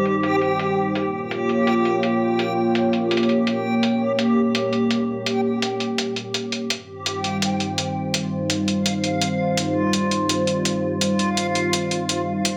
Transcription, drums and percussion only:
0.05 closed hi-hat
0.23 closed hi-hat
0.41 closed hi-hat
0.59 closed hi-hat
0.95 closed hi-hat
1.31 closed hi-hat
1.49 closed hi-hat
1.67 closed hi-hat
1.85 closed hi-hat
2.03 closed hi-hat
2.39 closed hi-hat
2.75 closed hi-hat
2.93 closed hi-hat
3.11 closed hi-hat
3.17 closed hi-hat
3.23 closed hi-hat
3.29 closed hi-hat
3.47 closed hi-hat
3.83 closed hi-hat
4.19 closed hi-hat
4.55 closed hi-hat
4.73 closed hi-hat
4.91 closed hi-hat
5.26 closed hi-hat
5.62 closed hi-hat
5.80 closed hi-hat
5.98 closed hi-hat
6.16 closed hi-hat
6.34 closed hi-hat
6.52 closed hi-hat
6.70 closed hi-hat
7.06 closed hi-hat
7.24 closed hi-hat
7.42 closed hi-hat
7.60 closed hi-hat
7.78 closed hi-hat
8.14 closed hi-hat
8.50 closed hi-hat
8.68 closed hi-hat
8.86 closed hi-hat
9.04 closed hi-hat
9.21 closed hi-hat
9.57 closed hi-hat
9.93 closed hi-hat
10.11 closed hi-hat
10.29 closed hi-hat
10.47 closed hi-hat
10.65 closed hi-hat
11.01 closed hi-hat
11.19 closed hi-hat
11.37 closed hi-hat
11.55 closed hi-hat
11.73 closed hi-hat
11.91 closed hi-hat
12.09 closed hi-hat
12.45 closed hi-hat

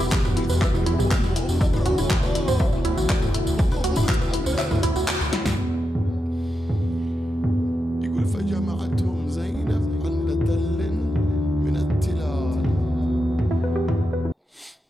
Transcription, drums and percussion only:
0.00 tambourine
0.12 kick, clap, tambourine
0.25 mid tom, tambourine
0.37 closed hi-hat
0.50 tambourine
0.62 kick, clap, tambourine
0.75 tambourine
0.86 closed hi-hat
0.99 mid tom, tambourine
1.11 kick, clap, tambourine
1.24 tambourine
1.36 closed hi-hat
1.49 tambourine
1.61 kick, tambourine
1.73 mid tom, tambourine
1.86 closed hi-hat
1.98 tambourine
2.10 kick, clap, tambourine
2.23 tambourine
2.35 closed hi-hat
2.48 mid tom, tambourine
2.59 kick, tambourine
2.72 tambourine
2.85 closed hi-hat
2.98 tambourine
3.10 kick, clap, tambourine
3.22 mid tom, tambourine
3.34 closed hi-hat
3.47 tambourine
3.59 kick, tambourine
3.72 tambourine
3.84 closed hi-hat
3.96 mid tom, tambourine
4.09 kick, clap
4.21 tambourine
4.34 closed hi-hat
4.46 tambourine
4.58 clap, tambourine
4.71 mid tom, tambourine
4.83 closed hi-hat
4.96 tambourine
5.08 clap, tambourine
5.21 tambourine
5.33 snare, closed hi-hat
5.46 snare, mid tom, tambourine
5.58 crash
5.95 mid tom
6.70 mid tom
7.44 mid tom
8.18 mid tom
8.93 mid tom
9.67 mid tom
10.41 mid tom
11.16 mid tom
11.90 mid tom
12.64 mid tom
13.39 mid tom
13.88 mid tom

